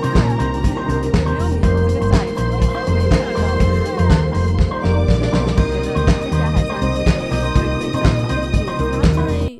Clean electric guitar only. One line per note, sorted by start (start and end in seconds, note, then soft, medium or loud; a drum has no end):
0.02 0.18 A#3 medium
0.02 0.18 D#4 medium
0.02 0.18 G4 medium
0.02 0.17 C5 medium
0.27 muted clean electric guitar stroke soft
0.38 0.58 A#3 medium
0.38 0.51 D#4 medium
0.38 0.51 G4 medium
0.38 0.50 C5 medium
0.51 muted clean electric guitar stroke soft
0.63 muted clean electric guitar stroke soft
0.77 0.87 A#3 medium
0.77 0.87 D#4 medium
0.77 0.87 G4 medium
0.77 0.88 C5 medium
0.88 1.04 A#3 medium
0.88 1.01 D#4 medium
0.88 1.01 G4 medium
0.88 1.00 C5 medium
1.02 muted clean electric guitar stroke soft
1.13 muted clean electric guitar stroke soft
1.26 1.37 A#3 medium
1.26 1.37 D#4 medium
1.26 1.37 G4 medium
1.26 1.37 C5 medium
1.38 muted clean electric guitar stroke soft
1.51 muted clean electric guitar stroke medium
1.63 1.86 A#3 medium
1.63 1.86 D#4 medium
1.63 1.86 G4 medium
1.63 1.86 C5 medium
1.88 muted clean electric guitar stroke soft
2.01 2.15 A#3 soft
2.01 2.15 D#4 soft
2.01 2.15 G4 medium
2.01 2.15 C5 medium
2.25 muted clean electric guitar stroke soft
2.36 2.56 A#3 medium
2.36 2.48 D#4 medium
2.36 2.48 G4 medium
2.36 2.47 C5 medium
2.49 muted clean electric guitar stroke soft
2.60 muted clean electric guitar stroke soft
2.74 2.85 A#3 medium
2.74 2.85 D#4 medium
2.74 2.86 G4 medium
2.74 2.86 C5 medium
2.86 3.02 A#3 medium
2.86 2.99 D#4 medium
2.86 2.98 G4 medium
2.86 2.98 C5 medium
2.99 muted clean electric guitar stroke medium
3.10 muted clean electric guitar stroke soft
3.23 muted clean electric guitar stroke soft
3.34 3.47 A#3 medium
3.34 3.47 D#4 medium
3.34 3.47 G4 medium
3.34 3.47 D5 medium
3.48 3.58 A#3 medium
3.48 3.58 D#4 medium
3.48 3.59 G4 medium
3.48 3.59 C5 medium
3.59 3.82 A#3 medium
3.59 3.83 D#4 medium
3.59 3.83 G4 medium
3.59 3.83 C5 medium
3.83 muted clean electric guitar stroke soft
3.97 4.12 A#3 soft
3.97 4.12 D#4 medium
3.97 4.12 G4 medium
3.97 4.12 C5 medium
4.21 muted clean electric guitar stroke soft
4.32 4.52 A#3 loud
4.32 4.45 D#4 medium
4.32 4.45 G4 medium
4.32 4.44 C5 medium
4.45 muted clean electric guitar stroke soft
4.57 muted clean electric guitar stroke soft
4.71 4.82 A#3 medium
4.71 4.82 D#4 medium
4.71 4.83 G4 medium
4.71 4.83 C5 medium
4.83 4.99 A#3 medium
4.83 4.96 D#4 medium
4.83 4.96 G4 medium
4.83 4.96 C5 medium
4.97 muted clean electric guitar stroke soft
5.21 muted clean electric guitar stroke soft
5.32 5.52 A#3 medium
5.32 5.44 D#4 medium
5.32 5.44 G4 medium
5.32 5.43 C5 medium
5.45 muted clean electric guitar stroke soft
5.57 5.80 A#3 medium
5.57 5.80 D#4 medium
5.57 5.80 G4 medium
5.57 5.81 C5 medium
5.82 muted clean electric guitar stroke soft
5.95 6.10 A#3 soft
5.95 6.10 D#4 medium
5.95 6.10 G4 medium
5.95 6.10 C5 medium
6.21 muted clean electric guitar stroke soft
6.32 6.51 A#3 medium
6.32 6.45 D#4 medium
6.32 6.45 G4 medium
6.32 6.44 C5 medium
6.46 muted clean electric guitar stroke soft
6.56 muted clean electric guitar stroke soft
6.69 6.81 A#3 medium
6.69 6.81 D#4 medium
6.69 6.82 G4 medium
6.69 6.82 C5 medium
6.82 6.97 A#3 medium
6.82 6.94 D#4 medium
6.82 6.94 G4 medium
6.82 6.93 C5 medium
6.95 muted clean electric guitar stroke soft
7.07 muted clean electric guitar stroke soft
7.20 muted clean electric guitar stroke medium
7.31 7.43 A#3 medium
7.31 7.43 D#4 medium
7.31 7.42 G4 medium
7.31 7.43 D5 medium
7.43 7.54 A#3 medium
7.43 7.54 D#4 medium
7.43 7.55 G4 medium
7.43 7.55 C5 medium
7.55 7.78 A#3 medium
7.55 7.78 D#4 medium
7.55 7.78 G4 medium
7.55 7.78 C5 medium
7.80 muted clean electric guitar stroke soft
7.94 8.08 A#3 soft
7.94 8.08 D#4 medium
7.94 8.08 G4 medium
7.94 8.08 C5 medium
8.18 muted clean electric guitar stroke soft
8.29 8.48 A#3 medium
8.29 8.42 D#4 medium
8.29 8.42 G4 medium
8.29 8.41 C5 medium
8.43 muted clean electric guitar stroke medium
8.55 muted clean electric guitar stroke soft
8.67 8.78 A#3 medium
8.67 8.79 D#4 medium
8.67 8.79 G4 medium
8.67 8.79 C5 medium
8.79 8.94 A#3 medium
8.79 8.92 D#4 medium
8.79 8.91 G4 medium
8.79 8.91 C5 medium
8.92 muted clean electric guitar stroke soft
9.03 muted clean electric guitar stroke soft
9.17 9.27 A#3 medium
9.17 9.27 D#4 medium
9.17 9.27 G4 medium
9.17 9.28 C5 medium
9.28 muted clean electric guitar stroke soft
9.40 muted clean electric guitar stroke medium